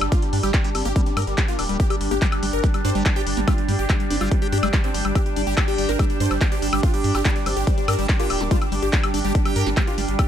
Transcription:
Already playing: D4 G4 G5 D6
0.01 G1 G3, closed hi-hat, high woodblock
0.12 G3 F4, kick, closed hi-hat
0.22 G3, closed hi-hat
0.33 G2 G3 D4, open hi-hat
0.43 G1 G3 G4, closed hi-hat, high woodblock
0.54 G3, kick, clap, closed hi-hat
0.64 G3 G4, closed hi-hat
0.75 G1 G3 C4, open hi-hat, high woodblock
0.85 G1 A#3 G4, closed hi-hat
0.96 G3, kick, closed hi-hat
1.06 G3, closed hi-hat
1.17 G2 G3 A#4, open hi-hat, high woodblock
1.22 closed hi-hat
1.27 G1 G3, closed hi-hat
1.38 G3, kick, clap, closed hi-hat
1.48 A#3 F4, closed hi-hat
1.59 D1 G3 D4, open hi-hat, high woodblock
1.69 D1 G3, closed hi-hat
1.80 G4, kick, closed hi-hat
1.90 G3 G4, closed hi-hat, high woodblock
2.01 G1 G3, open hi-hat
2.11 G1 A#3 G4, closed hi-hat
2.22 G3, kick, clap, closed hi-hat
2.32 G3, closed hi-hat, high woodblock
2.43 G1 G3, open hi-hat
2.53 G1 A#4, closed hi-hat
2.64 G3, kick, closed hi-hat
2.74 G3, closed hi-hat, high woodblock
2.85 G2 D4 C5, open hi-hat
2.90 closed hi-hat
2.95 G1 G3, closed hi-hat
3.02 G3 G6, kick, clap, closed hi-hat, high woodblock
3.16 G4, closed hi-hat
3.27 G1 G3, open hi-hat
3.37 G1 G3 A#3, closed hi-hat
3.48 G3 F4, kick, closed hi-hat, high woodblock
3.58 G3, closed hi-hat
3.69 G2 G3, open hi-hat
3.79 G1 G4, closed hi-hat
3.90 G3, kick, clap, closed hi-hat, high woodblock
4.00 G3, closed hi-hat
4.10 G1 G3 C4 D4, open hi-hat
4.21 G1 G3 F4, high woodblock
4.31 G3, kick, closed hi-hat
4.42 G3 G4, closed hi-hat
4.52 G2 D4 G4, open hi-hat
4.58 closed hi-hat
4.63 G1 G3 G#3, closed hi-hat, high woodblock
4.73 G3, kick, clap, closed hi-hat
4.84 C4, closed hi-hat
4.94 G1 G3, open hi-hat
5.05 G1 G3, closed hi-hat, high woodblock
5.15 G3 G4, kick, closed hi-hat, high woodblock
5.26 G3, closed hi-hat
5.36 G1 G3 D4, open hi-hat
5.47 G1 G3 G4, closed hi-hat
5.57 G3, kick, clap, closed hi-hat, high woodblock
5.68 G3 G4, closed hi-hat
5.78 G1 G3, open hi-hat
5.89 G1 G#3 A#4, closed hi-hat
5.99 G3, kick, closed hi-hat, high woodblock
6.10 G3, closed hi-hat
6.20 G2 G3 C5, open hi-hat
6.26 closed hi-hat
6.31 G1 G3, closed hi-hat, high woodblock
6.38 G3 D6, kick, clap, closed hi-hat
6.52 G4, closed hi-hat
6.62 G1 G3 D4, open hi-hat
6.73 G1 G3, closed hi-hat, high woodblock
6.83 F4, kick, closed hi-hat
6.94 G3 G4, closed hi-hat
7.04 G2 G3, open hi-hat
7.15 G1 G#3 G4, closed hi-hat, high woodblock
7.25 G3, kick, clap, closed hi-hat
7.36 G3, closed hi-hat
7.46 G1 G3 C4, open hi-hat, high woodblock
7.57 G1 G4, closed hi-hat
7.67 G3, kick, closed hi-hat
7.78 G3, closed hi-hat
7.88 G2 D4 A#4, open hi-hat, high woodblock
7.93 closed hi-hat
7.99 G1 G3, closed hi-hat
8.09 G3, kick, clap, closed hi-hat
8.20 A#3 F4 G4, closed hi-hat
8.30 D1 G3, open hi-hat, high woodblock
8.41 D1 G3 G#3, closed hi-hat
8.51 G3 F4, kick, closed hi-hat
8.62 G3, closed hi-hat, high woodblock
8.72 G1 G3, open hi-hat
8.82 G1 G4, closed hi-hat
8.93 G3, kick, clap, closed hi-hat
9.03 G3, closed hi-hat, high woodblock
9.14 G1 G3 D4, open hi-hat
9.24 G1 G3 G4, closed hi-hat
9.35 G3, kick, closed hi-hat
9.45 G3 G4, closed hi-hat, high woodblock
9.56 G2 A#4, open hi-hat
9.61 closed hi-hat
9.66 G1 G3 G#3, closed hi-hat
9.73 G3 F6, kick, clap, closed hi-hat, high woodblock
9.87 F4, closed hi-hat
9.98 G1 G3, open hi-hat
10.08 G1 G3, closed hi-hat
10.19 G3 G4, kick, closed hi-hat, high woodblock

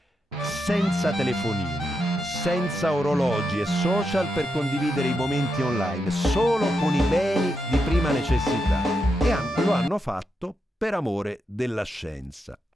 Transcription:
0.32 D2
0.39 D5
0.50 D2
0.67 F2
0.74 F5
1.05 G2
1.13 G5
1.32 F5
1.43 C3
1.64 F5
1.80 D2 G5
1.98 F2 F5
2.17 D2 F5
2.34 D2
2.56 D5
2.74 G2
3.11 F2
3.29 D2 D5
3.51 D2
3.66 F2 F5
4.03 G2 G5
4.24 F5
4.41 C3
4.60 F5
4.78 D2 G5
4.96 F2 F5
5.16 D2 F5
5.32 D2
5.53 D5
5.70 G2
6.06 F2
6.25 D2, kick, snare, open hi-hat
6.29 A5
6.43 D2 G5
6.61 F2, snare, open hi-hat
6.79 A5
6.99 G2, kick, snare, open hi-hat
7.16 G5
7.36 C3, snare, open hi-hat
7.57 F5
7.73 D2, kick, snare, open hi-hat
7.91 F2 D5, kick
8.10 D2 F5, snare, open hi-hat
8.29 D2 A5, kick
8.47 snare, open hi-hat
8.65 G2, kick
8.85 snare, open hi-hat
9.03 F2, kick
9.21 D2 D5, kick, snare, open hi-hat
9.39 D2
9.57 F2 F5, snare, open hi-hat

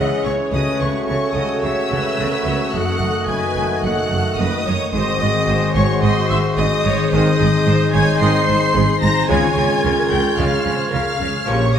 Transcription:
Already playing: C#3 E3 G#3 C#4 G#4 C#5 D#5 E5 F#5 G#5 F#6
0.00 E4
0.12 C#4
0.24 C#2 C#3 G#3 C#5 C#6
0.39 C#4
0.51 C#2 C#3 A3 F#4 B4 C#5 D#5 D#6
0.67 A3
0.79 C#2 C#3 C#5 C#6
0.95 F#4
1.07 C#2 C#3 A4 C#5 C#6
1.34 C#2 C#3 D#5 F#5 D#6
1.50 A5
1.62 C#2 C#3 C#5 E5 F#5 E6
1.77 A5
1.91 C#2 C#3 B4 F#5
2.18 C#2 C#3 F#4
2.31 C#4
2.45 C#2 C#3 A3
2.59 C#4
2.72 F#1 F#2 D#3 A3 A4 D#5 F#5 F#6
2.87 F#3
3.01 F#1 F#2 A3
3.15 D#4
3.27 F#1 F#2 F#4 B4 G#5 G#6
3.42 A4
3.56 F#1 F#2 D#5
3.70 F#5
3.83 F#1 F#2 A4 D#5 F#5 F#6
3.98 F#5
4.11 F#1 F#2
4.25 A4
4.38 F#1 F#2 D#4 B4 D#5 D#6
4.53 A3
4.65 F#1 F#2 F#3 C#5
4.80 A3
4.93 G#1 G#2 G#3 C4 F#4 C5 D#5 D#6
5.08 D#3
5.20 G#1 G#2 G#3 D#5
5.35 C4
5.47 G#1 G#2 F#4 C5
5.62 G#4
5.74 G#1 G#2 C5 C#5 C#6
5.88 F#5
6.01 G#1 G#2 C5 D#5 C6
6.15 F#5
6.29 G#1 G#2 E5
6.44 G#4
6.56 G#1 G#2 C4 D#5 D#6
6.71 G#3
6.84 G#1 G#2 D#3 C#5
6.98 G#3
7.11 G#1 G#2 D#3 G#3 C4 D#4 C5 D#5 D#6
7.25 D#3
7.38 G#1 G#2 G#3 G#4
7.52 C4
7.65 G#1 G#2 D#4 C5
7.79 G#4
7.93 G#1 G#2 C5 C#5 G#5 G#6
8.07 D#5
8.20 G#1 G#2 D#3 G#3 C4 D#4 C5 D#5 C6 C7
8.33 D#5
8.47 G#1 G#2 C5
8.60 G#4
8.74 G#1 G#2 C4 G#4
8.88 G#3
9.02 G#1 G#2 D#3 C5 A#5 A#6
9.16 G#3
9.27 C#2 C#3 G#3 C#4 F4 C#5 G#5 G#6
9.43 G#3
9.56 C#2 C#3 C#4
9.71 F4
9.83 C#2 C#3 G#4 A#4
9.98 C#5
10.09 C#2 C#3 F5 G5 G6
10.25 G#5
10.37 C#2 C#3 G#3 C#4 F4 G#4 F5 F6
10.64 C#2 C#3 C5 F5
10.91 C#2 C#3 F4 A#4 F5 F6
11.07 C#4
11.19 C#2 C#3 G#3 G#4
11.35 C#4
11.46 A#1 A#2 C#3 F3 A#3 G4 C#5 C#6
11.63 F3
11.74 D#5 D#6

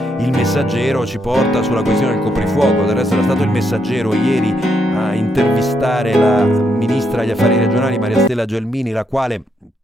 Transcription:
Already playing: C3 E3 A#3 D4
0.34 G2 E3 A#3 D4
1.34 B2 D#3 G#3 C#4
1.85 D#3 G#3 C#4
2.35 F#2
2.61 D#3 G#3 C#4
3.11 F#3 C4 D#4
3.36 G#2
4.11 F#3 C4 D#4
4.37 D#3
4.62 F#3 C4 D#4
5.37 C#3 B3 E4 G#4
6.13 B3 E4 G#4
6.39 G#2
6.88 B3 E4 G#4
7.39 A2 G3 B3 C#4
8.14 G3 B3 C#4

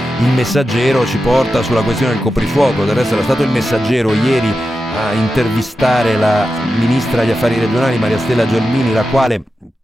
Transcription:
Already playing: E2 B2 E3
0.25 G2 D3 G3
0.47 muted distorted electric guitar stroke
0.68 E2 B2 E3
0.89 G2 D3 G3
1.32 A2 E3 A3
1.53 E2 B2 E3
1.96 G2 D3 G3
2.17 muted distorted electric guitar stroke
2.38 E2 B2 E3
2.58 G2 D3 G3
3.02 A2 E3 A3
3.21 D3 A3 D4
3.63 E3 B3 E4
3.86 muted distorted electric guitar stroke
4.08 D3 A3 D4
4.29 E3 B3 E4
4.51 E3 B3 E4
4.93 D3 A3 D4
5.35 E3 B3 E4
5.57 muted distorted electric guitar stroke
5.79 D3 A3 D4
6.00 E3 B3 E4
6.20 E3 B3 E4
6.63 E2 B2 E3
6.84 B2 E3
7.05 E2 B2 E3
7.26 B2 E3
7.91 E2 B2 E3
8.14 B2 E3
8.35 E2 B2 E3
8.58 B2 E3
8.79 E2 B2 E3
9.00 B2 E3

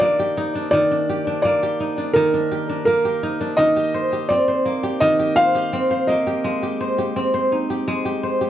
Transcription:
Already playing: D#3 D4 D#4 G4
0.00 A#3 D5
0.19 G4
0.37 D#4
0.55 D4
0.71 D#3 D5
0.91 D4
1.10 G4
1.27 D4
1.42 A#3 D5
1.63 G4
1.80 D#4
1.98 D4
2.13 D#3 A#4
2.34 D4
2.52 G4
2.69 D4
2.85 A#3 A#4
3.05 G4
3.23 D#4
3.41 D4
3.57 D#3 D#5
3.76 G4
3.94 C5
4.13 G4
4.29 C4 D5
4.48 C5
4.66 A#3
4.83 G4
5.00 D#3 D#5
5.19 G4
5.36 C5 F5
5.55 G4
5.73 C4
5.91 C5
6.07 A#3 D#5
6.27 G4
6.44 G#3
6.63 G4
6.81 C5
6.98 G4
7.16 C4
7.34 C5
7.52 D#4
7.70 G4
7.88 G#3
8.05 G4
8.23 C5
8.41 G4

